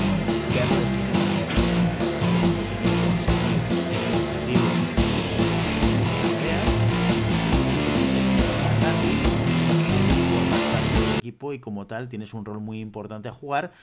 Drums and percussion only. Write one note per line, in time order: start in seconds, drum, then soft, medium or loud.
0.07 ride medium
0.28 snare loud
0.28 ride loud
0.50 ride medium
0.70 snare loud
0.70 ride loud
0.94 ride medium
1.14 snare loud
1.14 ride loud
1.36 ride medium
1.57 kick loud
1.57 snare loud
1.57 crash loud
1.78 ride medium
2.00 snare loud
2.00 ride loud
2.21 ride medium
2.42 snare loud
2.42 ride loud
2.64 ride medium
2.84 snare loud
2.84 ride loud
3.06 ride medium
3.27 kick loud
3.27 snare loud
3.27 ride medium
3.50 ride medium
3.70 snare loud
3.70 ride loud
3.91 ride medium
4.13 snare loud
4.13 ride medium
4.34 ride medium
4.54 snare loud
4.54 ride loud
4.75 ride medium
4.97 kick loud
4.97 snare loud
4.97 crash loud
5.18 ride medium
5.38 snare loud
5.38 ride loud
5.61 ride medium
5.82 kick loud
5.82 snare loud
5.82 ride loud
6.03 ride medium
6.23 snare loud
6.23 ride loud
6.46 ride medium
6.66 kick loud
6.66 snare loud
6.66 ride loud
6.88 ride medium
7.09 snare loud
7.09 ride loud
7.31 ride medium
7.52 kick loud
7.52 snare loud
7.52 ride loud
7.73 ride medium
7.95 snare loud
7.95 ride loud
8.16 ride medium
8.38 kick loud
8.38 snare loud
8.38 crash loud
8.60 ride medium
8.81 snare loud
8.81 ride loud
9.04 ride medium
9.24 kick loud
9.24 snare loud
9.24 ride loud
9.47 ride medium
9.69 snare loud
9.69 ride loud
9.89 ride medium
10.10 kick loud
10.10 snare loud
10.10 ride loud
10.33 ride medium
10.52 snare loud
10.52 ride loud
10.75 ride medium
10.95 kick loud
10.95 snare loud
10.95 ride loud